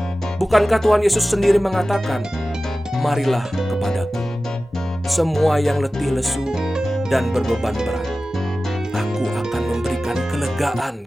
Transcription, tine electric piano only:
0.00 0.39 F2 medium
0.50 0.99 D#2 medium
1.12 1.60 A#1 medium
1.72 2.21 G#2 medium
2.32 2.81 D#2 medium
2.92 3.41 B2 medium
3.52 4.01 F#2 loud
4.13 4.61 A#2 medium
4.73 5.21 F2 medium
5.33 5.81 G2 medium
5.93 6.41 C2 medium
6.53 6.77 F2 medium
6.83 7.09 G2 medium
7.13 7.39 F2 medium
7.44 7.69 D#2 medium
7.73 8.21 C#2 medium
8.34 8.82 F#2 medium
8.94 9.42 G#2 medium
9.54 10.02 D#2 medium
10.14 10.62 F2 medium
10.74 10.80 A#2 medium

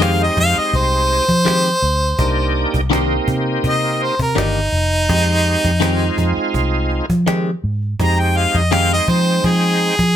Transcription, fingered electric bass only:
0.00 0.28 F2 medium
0.37 0.53 F2 medium
0.58 muted fingered electric bass stroke soft
0.73 1.19 C2 medium
1.28 1.73 F3 medium
1.82 2.12 D2 medium
2.19 2.64 C2 medium
2.74 3.18 C2 medium
3.28 3.58 C3 medium
3.64 4.10 C3 medium
4.19 4.34 C3 medium
4.36 4.69 G1 medium
4.72 5.05 F1 medium
5.09 5.55 F2 loud
5.65 6.09 F2 medium
6.18 6.33 F2 medium
6.37 muted fingered electric bass stroke soft
6.55 7.00 C2 medium
7.10 7.54 F3 medium
7.64 7.93 G#2 medium
7.99 8.45 F2 medium
8.55 8.99 F2 medium
9.08 9.38 F3 medium
9.44 9.90 F3 medium
9.99 10.16 F3 medium

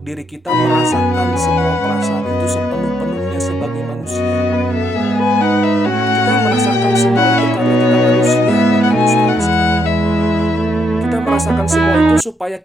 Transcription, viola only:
0.49 0.94 D#4 medium
0.93 1.38 B3 medium
1.37 1.80 C#4 soft
1.80 2.27 C#4 soft
2.26 3.18 B3 soft
3.17 3.87 C#4 soft
4.07 4.92 B3 soft
4.96 5.43 B3 medium
5.41 5.87 D#4 medium
5.85 6.29 C#4 medium
6.30 6.38 C#4 medium
6.51 6.75 B3 medium
6.74 7.18 A#3 medium
7.16 7.60 C#4 medium
7.60 8.44 B3 medium
8.47 8.94 B3 medium
8.92 9.41 A3 medium
9.39 9.85 G#3 medium
9.86 10.53 G#3 medium
10.56 11.05 A3 medium
11.03 11.26 B3 medium
11.27 11.35 C#4 medium
11.49 11.57 B3 medium
11.71 11.96 E4 medium
11.94 12.18 D#4 medium
12.17 12.21 E4 medium

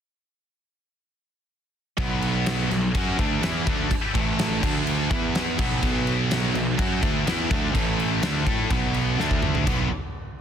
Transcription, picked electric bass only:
1.98 2.66 B1 medium
2.71 2.93 B1 medium
2.95 3.17 F#2 medium
3.19 3.41 D2 medium
3.43 3.65 E2 medium
3.67 3.89 D2 medium
3.91 muted picked electric bass stroke soft
4.15 4.60 A1 loud
4.63 5.08 D2 medium
5.11 5.55 E2 medium
5.59 5.81 B1 medium
5.82 6.51 B1 medium
6.55 6.77 B1 medium
6.79 7.01 F#2 medium
7.02 7.25 D2 medium
7.26 7.49 E2 medium
7.51 7.73 D2 medium
7.75 8.20 A1 loud
8.23 8.45 D2 medium
8.46 8.69 A2 medium
8.71 9.16 B1 medium
9.19 9.64 D2 medium
9.67 9.89 B1 loud

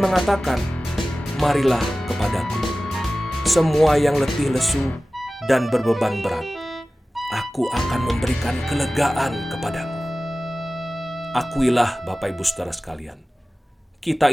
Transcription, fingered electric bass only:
0.01 0.12 G#1 medium
0.16 0.36 D2 medium
0.43 0.53 D2 medium
0.57 0.78 E1 medium
0.84 0.94 E1 medium
0.98 1.19 E1 medium
1.26 1.36 A1 medium
1.39 1.60 B1 medium
1.67 1.77 B1 medium
1.81 2.01 F#2 medium
2.08 2.18 F#2 medium
2.22 2.43 A2 medium
2.49 2.59 A2 medium
2.63 2.84 F#2 medium
2.91 3.01 F#2 medium
3.04 3.25 A1 medium
3.32 3.42 C#2 medium
3.45 3.66 G1 medium
3.73 3.83 G1 medium
3.87 4.07 A1 medium
4.15 4.24 A1 medium
4.28 4.48 A1 medium
4.55 4.65 A1 medium
4.69 4.89 E1 medium
7.76 8.02 F1 medium
8.10 8.22 F1 medium
8.27 11.50 E1 medium

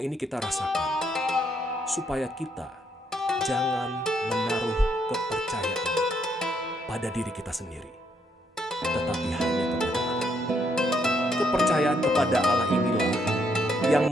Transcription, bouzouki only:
0.42 0.74 G4 medium
0.75 1.01 D#4 medium
1.01 1.15 E4 medium
1.15 1.27 C4 medium
1.29 1.94 B3 medium
3.12 3.27 G4 medium
3.29 3.40 F#4 medium
3.41 4.06 G4 medium
4.06 4.31 A4 medium
4.31 4.49 B4 medium
4.50 5.14 A4 medium
5.14 5.31 B4 medium
5.32 5.47 A4 medium
5.48 5.61 B4 medium
5.63 5.74 C5 medium
5.76 5.85 B4 medium
5.86 5.96 C5 medium
5.97 6.08 B4 medium
6.11 6.22 A4 medium
6.24 6.38 A4 medium
6.41 7.38 E4 medium
8.57 8.70 A4 medium
8.71 8.84 B4 medium
8.85 9.09 C5 medium
9.14 9.38 B4 medium
9.41 9.78 B4 medium
9.81 9.93 A4 medium
9.95 10.20 B4 medium
10.21 10.73 B4 medium
10.78 10.90 C5 medium
10.92 11.04 D#5 medium
11.04 11.30 E5 medium
11.32 11.58 D#5 medium
11.59 11.98 D#5 medium
12.03 12.16 C5 medium
12.15 12.34 D#5 medium
12.35 12.42 E5 medium
12.44 12.94 D#5 medium
13.00 13.13 B4 medium
13.13 13.26 A4 medium
13.27 13.52 A4 medium
13.55 13.67 A4 medium
13.69 13.82 B4 medium
13.84 14.08 A4 medium

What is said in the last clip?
ini kita rasakan. Supaya kita jangan menaruh kepercayaan pada diri kita sendiri tetapi hanya kepada Allah. Kepercayaan kepada Allah inilah yang